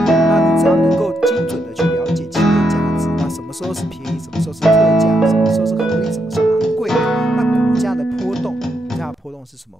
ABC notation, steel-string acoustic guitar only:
X:1
M:4/4
L:1/16
Q:1/4=105
K:E
V:1 name="Steel-string acoustic guitar" clef=bass
[E,,B,,E,G,CE]6 [E,,B,,E,]2 z [E,,B,,E,] [E,,B,,E,]2 [E,,B,,E,]2 [E,,B,,E,]2 | [E,,B,,E,G,CE]6 [E,,B,,E,]2 z [E,,B,,E,] [E,,B,,E,]2 [E,,B,,E,]2 [A,,E,]2 | [A,,E,A,CE]6 [A,,E,]2 z [A,,E,] [A,,E,]2 [A,,E,]2 [B,,D,]2 | [B,,D,A,B,F]6 [B,,D,]2 z [B,,D,] [B,,D,]2 [B,,D,]2 [B,,D,]2 |]